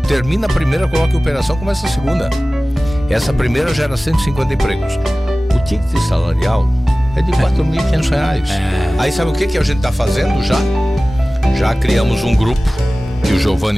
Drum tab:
RD |------|------|------|------|
HH |x-x-x-|x-x-x-|x-x-x-|x-x-x-|
SD |--r-r-|--r-r-|--r-r-|--r-r-|
BD |o-----|o-----|o-----|o-----|

RD |------|------|------|xxx-x-|
HH |x-x-x-|x-x-x-|------|------|
SD |--r-r-|--r-r-|------|----o-|
BD |o-----|o-----|------|o-----|

RD |x-x-x-|xxx-x-|
HH |------|------|
SD |----o-|----o-|
BD |o-----|o-----|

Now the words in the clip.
termina a primeira, coloca em operação, começa a segunda. Essa primeira gera 150 empregos. O ticket salarial é de 4.500 reais. É. Aí sabe o que, que a gente está fazendo já? Já criamos um grupo que o Giovanni